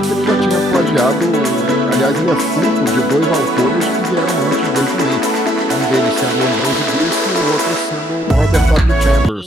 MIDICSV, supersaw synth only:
0, 0, Header, 1, 2, 480
1, 0, Start_track
1, 0, Tempo, 472441
1, 755, Time_signature, 4, 2, 24, 8
1, 9435, End_track
2, 0, Start_track
2, 0, Title_t, "Supersaw synth"
2, 0, Program_c, 0, 81
2, 274, Note_on_c, 0, 74, 79
2, 274, Note_on_c, 0, 81, 97
2, 275, Note_on_c, 0, 59, 91
2, 275, Note_on_c, 0, 62, 83
2, 275, Note_on_c, 0, 67, 79
2, 366, Note_off_c, 0, 59, 0
2, 366, Note_off_c, 0, 62, 0
2, 366, Note_off_c, 0, 67, 0
2, 366, Note_off_c, 0, 74, 0
2, 366, Note_off_c, 0, 81, 0
2, 395, Note_on_c, 0, 59, 81
2, 395, Note_on_c, 0, 62, 75
2, 395, Note_on_c, 0, 67, 74
2, 395, Note_on_c, 0, 74, 76
2, 395, Note_on_c, 0, 79, 93
2, 486, Note_off_c, 0, 59, 0
2, 486, Note_off_c, 0, 62, 0
2, 486, Note_off_c, 0, 67, 0
2, 486, Note_off_c, 0, 74, 0
2, 486, Note_off_c, 0, 79, 0
2, 515, Note_on_c, 0, 59, 76
2, 515, Note_on_c, 0, 67, 72
2, 515, Note_on_c, 0, 74, 74
2, 515, Note_on_c, 0, 81, 86
2, 516, Note_on_c, 0, 62, 69
2, 726, Note_off_c, 0, 59, 0
2, 726, Note_off_c, 0, 62, 0
2, 726, Note_off_c, 0, 67, 0
2, 726, Note_off_c, 0, 74, 0
2, 726, Note_off_c, 0, 81, 0
2, 755, Note_on_c, 0, 57, 78
2, 755, Note_on_c, 0, 61, 77
2, 755, Note_on_c, 0, 64, 77
2, 755, Note_on_c, 0, 71, 73
2, 755, Note_on_c, 0, 76, 86
2, 907, Note_off_c, 0, 57, 0
2, 907, Note_off_c, 0, 61, 0
2, 907, Note_off_c, 0, 64, 0
2, 907, Note_off_c, 0, 71, 0
2, 907, Note_off_c, 0, 76, 0
2, 994, Note_on_c, 0, 57, 74
2, 994, Note_on_c, 0, 61, 66
2, 994, Note_on_c, 0, 64, 66
2, 994, Note_on_c, 0, 71, 68
2, 994, Note_on_c, 0, 78, 81
2, 1146, Note_off_c, 0, 57, 0
2, 1146, Note_off_c, 0, 61, 0
2, 1146, Note_off_c, 0, 64, 0
2, 1146, Note_off_c, 0, 71, 0
2, 1146, Note_off_c, 0, 78, 0
2, 1355, Note_on_c, 0, 57, 73
2, 1355, Note_on_c, 0, 61, 68
2, 1355, Note_on_c, 0, 64, 66
2, 1355, Note_on_c, 0, 71, 63
2, 1355, Note_on_c, 0, 73, 77
2, 1686, Note_off_c, 0, 57, 0
2, 1686, Note_off_c, 0, 61, 0
2, 1686, Note_off_c, 0, 64, 0
2, 1686, Note_off_c, 0, 71, 0
2, 1686, Note_off_c, 0, 73, 0
2, 1713, Note_on_c, 0, 64, 81
2, 1714, Note_on_c, 0, 57, 86
2, 1714, Note_on_c, 0, 61, 84
2, 1714, Note_on_c, 0, 71, 81
2, 1714, Note_on_c, 0, 76, 100
2, 1866, Note_off_c, 0, 57, 0
2, 1866, Note_off_c, 0, 61, 0
2, 1866, Note_off_c, 0, 64, 0
2, 1866, Note_off_c, 0, 71, 0
2, 1866, Note_off_c, 0, 76, 0
2, 1953, Note_on_c, 0, 61, 71
2, 1953, Note_on_c, 0, 64, 72
2, 1953, Note_on_c, 0, 78, 84
2, 1954, Note_on_c, 0, 57, 81
2, 1954, Note_on_c, 0, 71, 70
2, 2106, Note_off_c, 0, 57, 0
2, 2106, Note_off_c, 0, 61, 0
2, 2106, Note_off_c, 0, 64, 0
2, 2106, Note_off_c, 0, 71, 0
2, 2106, Note_off_c, 0, 78, 0
2, 2314, Note_on_c, 0, 61, 70
2, 2314, Note_on_c, 0, 64, 75
2, 2314, Note_on_c, 0, 73, 85
2, 2315, Note_on_c, 0, 57, 80
2, 2315, Note_on_c, 0, 71, 73
2, 2646, Note_off_c, 0, 57, 0
2, 2646, Note_off_c, 0, 61, 0
2, 2646, Note_off_c, 0, 64, 0
2, 2646, Note_off_c, 0, 71, 0
2, 2646, Note_off_c, 0, 73, 0
2, 2674, Note_on_c, 0, 57, 86
2, 2674, Note_on_c, 0, 61, 77
2, 2674, Note_on_c, 0, 64, 77
2, 2674, Note_on_c, 0, 71, 81
2, 2674, Note_on_c, 0, 76, 94
2, 2826, Note_off_c, 0, 57, 0
2, 2826, Note_off_c, 0, 61, 0
2, 2826, Note_off_c, 0, 64, 0
2, 2826, Note_off_c, 0, 71, 0
2, 2826, Note_off_c, 0, 76, 0
2, 2914, Note_on_c, 0, 57, 75
2, 2914, Note_on_c, 0, 61, 69
2, 2914, Note_on_c, 0, 64, 70
2, 2914, Note_on_c, 0, 71, 73
2, 2914, Note_on_c, 0, 78, 85
2, 3066, Note_off_c, 0, 57, 0
2, 3066, Note_off_c, 0, 61, 0
2, 3066, Note_off_c, 0, 64, 0
2, 3066, Note_off_c, 0, 71, 0
2, 3066, Note_off_c, 0, 78, 0
2, 3273, Note_on_c, 0, 71, 66
2, 3273, Note_on_c, 0, 73, 83
2, 3274, Note_on_c, 0, 57, 78
2, 3274, Note_on_c, 0, 61, 65
2, 3274, Note_on_c, 0, 64, 69
2, 3605, Note_off_c, 0, 61, 0
2, 3605, Note_off_c, 0, 64, 0
2, 3605, Note_off_c, 0, 71, 0
2, 3605, Note_off_c, 0, 73, 0
2, 3606, Note_off_c, 0, 57, 0
2, 3635, Note_on_c, 0, 57, 95
2, 3635, Note_on_c, 0, 61, 86
2, 3635, Note_on_c, 0, 64, 84
2, 3635, Note_on_c, 0, 71, 86
2, 3635, Note_on_c, 0, 76, 100
2, 3787, Note_off_c, 0, 57, 0
2, 3787, Note_off_c, 0, 61, 0
2, 3787, Note_off_c, 0, 64, 0
2, 3787, Note_off_c, 0, 71, 0
2, 3787, Note_off_c, 0, 76, 0
2, 3874, Note_on_c, 0, 71, 74
2, 3874, Note_on_c, 0, 78, 89
2, 3875, Note_on_c, 0, 57, 77
2, 3875, Note_on_c, 0, 61, 72
2, 3875, Note_on_c, 0, 64, 76
2, 4026, Note_off_c, 0, 71, 0
2, 4026, Note_off_c, 0, 78, 0
2, 4027, Note_off_c, 0, 57, 0
2, 4027, Note_off_c, 0, 61, 0
2, 4027, Note_off_c, 0, 64, 0
2, 4235, Note_on_c, 0, 57, 82
2, 4235, Note_on_c, 0, 61, 75
2, 4235, Note_on_c, 0, 64, 75
2, 4235, Note_on_c, 0, 71, 73
2, 4235, Note_on_c, 0, 73, 93
2, 4566, Note_off_c, 0, 57, 0
2, 4566, Note_off_c, 0, 61, 0
2, 4566, Note_off_c, 0, 64, 0
2, 4566, Note_off_c, 0, 71, 0
2, 4566, Note_off_c, 0, 73, 0
2, 4595, Note_on_c, 0, 57, 87
2, 4595, Note_on_c, 0, 61, 83
2, 4595, Note_on_c, 0, 64, 81
2, 4595, Note_on_c, 0, 71, 78
2, 4595, Note_on_c, 0, 76, 95
2, 4747, Note_off_c, 0, 57, 0
2, 4747, Note_off_c, 0, 61, 0
2, 4747, Note_off_c, 0, 64, 0
2, 4747, Note_off_c, 0, 71, 0
2, 4747, Note_off_c, 0, 76, 0
2, 4835, Note_on_c, 0, 57, 82
2, 4835, Note_on_c, 0, 61, 73
2, 4835, Note_on_c, 0, 64, 75
2, 4835, Note_on_c, 0, 71, 74
2, 4835, Note_on_c, 0, 78, 84
2, 4987, Note_off_c, 0, 57, 0
2, 4987, Note_off_c, 0, 61, 0
2, 4987, Note_off_c, 0, 64, 0
2, 4987, Note_off_c, 0, 71, 0
2, 4987, Note_off_c, 0, 78, 0
2, 5074, Note_on_c, 0, 57, 89
2, 5074, Note_on_c, 0, 61, 80
2, 5074, Note_on_c, 0, 64, 83
2, 5074, Note_on_c, 0, 71, 85
2, 5074, Note_on_c, 0, 76, 95
2, 5226, Note_off_c, 0, 57, 0
2, 5226, Note_off_c, 0, 61, 0
2, 5226, Note_off_c, 0, 64, 0
2, 5226, Note_off_c, 0, 71, 0
2, 5226, Note_off_c, 0, 76, 0
2, 5314, Note_on_c, 0, 57, 84
2, 5314, Note_on_c, 0, 61, 74
2, 5314, Note_on_c, 0, 64, 74
2, 5314, Note_on_c, 0, 71, 80
2, 5314, Note_on_c, 0, 78, 93
2, 5466, Note_off_c, 0, 57, 0
2, 5466, Note_off_c, 0, 61, 0
2, 5466, Note_off_c, 0, 64, 0
2, 5466, Note_off_c, 0, 71, 0
2, 5466, Note_off_c, 0, 78, 0
2, 5555, Note_on_c, 0, 57, 99
2, 5555, Note_on_c, 0, 61, 87
2, 5555, Note_on_c, 0, 64, 89
2, 5555, Note_on_c, 0, 71, 87
2, 5555, Note_on_c, 0, 76, 102
2, 5707, Note_off_c, 0, 57, 0
2, 5707, Note_off_c, 0, 61, 0
2, 5707, Note_off_c, 0, 64, 0
2, 5707, Note_off_c, 0, 71, 0
2, 5707, Note_off_c, 0, 76, 0
2, 5793, Note_on_c, 0, 57, 82
2, 5794, Note_on_c, 0, 61, 76
2, 5794, Note_on_c, 0, 64, 79
2, 5794, Note_on_c, 0, 71, 73
2, 5794, Note_on_c, 0, 78, 93
2, 5946, Note_off_c, 0, 57, 0
2, 5946, Note_off_c, 0, 61, 0
2, 5946, Note_off_c, 0, 64, 0
2, 5946, Note_off_c, 0, 71, 0
2, 5946, Note_off_c, 0, 78, 0
2, 6034, Note_on_c, 0, 57, 95
2, 6034, Note_on_c, 0, 61, 90
2, 6034, Note_on_c, 0, 71, 90
2, 6034, Note_on_c, 0, 76, 110
2, 6035, Note_on_c, 0, 64, 86
2, 6186, Note_off_c, 0, 57, 0
2, 6186, Note_off_c, 0, 61, 0
2, 6186, Note_off_c, 0, 71, 0
2, 6186, Note_off_c, 0, 76, 0
2, 6187, Note_off_c, 0, 64, 0
2, 6274, Note_on_c, 0, 78, 95
2, 6275, Note_on_c, 0, 57, 87
2, 6275, Note_on_c, 0, 61, 77
2, 6275, Note_on_c, 0, 64, 79
2, 6275, Note_on_c, 0, 71, 78
2, 6426, Note_off_c, 0, 78, 0
2, 6427, Note_off_c, 0, 57, 0
2, 6427, Note_off_c, 0, 61, 0
2, 6427, Note_off_c, 0, 64, 0
2, 6427, Note_off_c, 0, 71, 0
2, 6514, Note_on_c, 0, 57, 87
2, 6514, Note_on_c, 0, 61, 84
2, 6514, Note_on_c, 0, 64, 88
2, 6514, Note_on_c, 0, 71, 82
2, 6514, Note_on_c, 0, 76, 95
2, 6666, Note_off_c, 0, 57, 0
2, 6666, Note_off_c, 0, 61, 0
2, 6666, Note_off_c, 0, 64, 0
2, 6666, Note_off_c, 0, 71, 0
2, 6666, Note_off_c, 0, 76, 0
2, 6754, Note_on_c, 0, 57, 91
2, 6754, Note_on_c, 0, 61, 80
2, 6754, Note_on_c, 0, 64, 90
2, 6754, Note_on_c, 0, 71, 82
2, 6754, Note_on_c, 0, 76, 97
2, 6906, Note_off_c, 0, 57, 0
2, 6906, Note_off_c, 0, 61, 0
2, 6906, Note_off_c, 0, 64, 0
2, 6906, Note_off_c, 0, 71, 0
2, 6906, Note_off_c, 0, 76, 0
2, 6993, Note_on_c, 0, 57, 90
2, 6993, Note_on_c, 0, 61, 89
2, 6993, Note_on_c, 0, 71, 88
2, 6993, Note_on_c, 0, 76, 107
2, 6994, Note_on_c, 0, 64, 86
2, 7146, Note_off_c, 0, 57, 0
2, 7146, Note_off_c, 0, 61, 0
2, 7146, Note_off_c, 0, 64, 0
2, 7146, Note_off_c, 0, 71, 0
2, 7146, Note_off_c, 0, 76, 0
2, 7233, Note_on_c, 0, 61, 84
2, 7233, Note_on_c, 0, 64, 85
2, 7233, Note_on_c, 0, 71, 85
2, 7233, Note_on_c, 0, 76, 108
2, 7234, Note_on_c, 0, 57, 98
2, 7386, Note_off_c, 0, 57, 0
2, 7386, Note_off_c, 0, 61, 0
2, 7386, Note_off_c, 0, 64, 0
2, 7386, Note_off_c, 0, 71, 0
2, 7386, Note_off_c, 0, 76, 0
2, 7473, Note_on_c, 0, 57, 91
2, 7473, Note_on_c, 0, 61, 88
2, 7473, Note_on_c, 0, 71, 89
2, 7473, Note_on_c, 0, 76, 101
2, 7474, Note_on_c, 0, 64, 94
2, 7626, Note_off_c, 0, 57, 0
2, 7626, Note_off_c, 0, 61, 0
2, 7626, Note_off_c, 0, 64, 0
2, 7626, Note_off_c, 0, 71, 0
2, 7626, Note_off_c, 0, 76, 0
2, 7713, Note_on_c, 0, 57, 98
2, 7713, Note_on_c, 0, 61, 91
2, 7713, Note_on_c, 0, 64, 92
2, 7713, Note_on_c, 0, 71, 86
2, 7713, Note_on_c, 0, 76, 109
2, 7866, Note_off_c, 0, 57, 0
2, 7866, Note_off_c, 0, 61, 0
2, 7866, Note_off_c, 0, 64, 0
2, 7866, Note_off_c, 0, 71, 0
2, 7866, Note_off_c, 0, 76, 0
2, 8434, Note_on_c, 0, 57, 89
2, 8434, Note_on_c, 0, 61, 84
2, 8434, Note_on_c, 0, 64, 85
2, 8434, Note_on_c, 0, 71, 80
2, 8434, Note_on_c, 0, 76, 93
2, 8586, Note_off_c, 0, 57, 0
2, 8586, Note_off_c, 0, 61, 0
2, 8586, Note_off_c, 0, 64, 0
2, 8586, Note_off_c, 0, 71, 0
2, 8586, Note_off_c, 0, 76, 0
2, 8673, Note_on_c, 0, 57, 83
2, 8673, Note_on_c, 0, 61, 75
2, 8673, Note_on_c, 0, 64, 76
2, 8674, Note_on_c, 0, 71, 75
2, 8674, Note_on_c, 0, 78, 94
2, 8826, Note_off_c, 0, 57, 0
2, 8826, Note_off_c, 0, 61, 0
2, 8826, Note_off_c, 0, 64, 0
2, 8826, Note_off_c, 0, 71, 0
2, 8826, Note_off_c, 0, 78, 0
2, 9034, Note_on_c, 0, 57, 77
2, 9034, Note_on_c, 0, 61, 74
2, 9034, Note_on_c, 0, 64, 75
2, 9034, Note_on_c, 0, 73, 87
2, 9035, Note_on_c, 0, 71, 74
2, 9366, Note_off_c, 0, 57, 0
2, 9366, Note_off_c, 0, 61, 0
2, 9366, Note_off_c, 0, 64, 0
2, 9366, Note_off_c, 0, 71, 0
2, 9366, Note_off_c, 0, 73, 0
2, 9395, Note_on_c, 0, 64, 97
2, 9395, Note_on_c, 0, 71, 99
2, 9435, Note_off_c, 0, 64, 0
2, 9435, Note_off_c, 0, 71, 0
2, 9435, End_track
0, 0, End_of_file